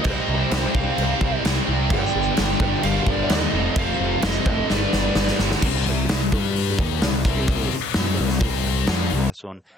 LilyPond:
<<
  \new Staff \with { instrumentName = "Lead electric guitar" } { \time 4/4 \key g \minor \tempo 4 = 129 ees''8. c''8. f''4. r4 | g''2 f''8 d''8 ees''4 | f''4 ees''4 d''4. r8 | \key c \minor r1 |
r1 | }
  \new Staff \with { instrumentName = "Lead electric guitar" } { \time 4/4 \key g \minor c''8. g'8. c''4. r4 | d''2 bes'8 bes'8 a'4 | c''4 a'4 b'4. r8 | \key c \minor r1 |
r1 | }
  \new Staff \with { instrumentName = "Distorted electric guitar" } { \clef bass \time 4/4 \key g \minor <c g c'>2.~ <c g c'>8 <c g c'>8 | <g, d g>2.~ <g, d g>8 <f, c f>8~ | <f, c f>2 <g, d g>2 | \key c \minor <c g c'>8 <c g>8 <c g>8 <g d' g'>4 <ees bes ees'>8 <c g>8 <c g c'>8~ |
<c g c'>8 r8 <fis des' fis'>8 <c g>8 <c g c'>4 <f c' f'>8 <c g>8 | }
  \new Staff \with { instrumentName = "Distorted electric guitar" } { \clef bass \time 4/4 \key g \minor <c g c'>4. <c g c'>4. <c g c'>4 | <g, d g>4. <g, d g>4. <g, d g>8 <f, c f>8~ | <f, c f>4 <f, c f>4 <g, d g>4. <g, d g>8 | \key c \minor r1 |
r1 | }
  \new Staff \with { instrumentName = "Picked electric bass" } { \clef bass \time 4/4 \key g \minor c,8 c,8 c,8 c,8 c,8 c,8 c,8 c,8 | g,,8 g,,8 g,,8 g,,8 g,,8 g,,8 ees,8 f,,8 | f,,8 f,,8 f,,8 f,,8 g,,8 g,,8 g,,8 g,,8 | \key c \minor c,8 c,8 c,8 g,4 ees,8 c,8 c,8~ |
c,8 r8 fis,8 c,8 c,4 f,8 c,8 | }
  \new DrumStaff \with { instrumentName = "Drums" } \drummode { \time 4/4 <cymc bd>4 <cymc sn>8 bd8 cymc8 bd8 <cymc sn>4 | <cymc bd>4 <cymc sn>8 bd8 cymc8 bd8 <cymc sn>4 | <cymc bd>4 <cymc sn>8 bd8 sn8 sn8 sn16 sn16 sn16 sn16 | <cymc bd>8 hho8 <hho sn>8 <hho bd>8 hho8 <hho bd>8 <hho sn>8 <hho bd>8 |
<hho bd>8 hho8 <hho sn>8 hho16 sn16 <hho bd>8 hho8 <hho sn>8 hho8 | }
>>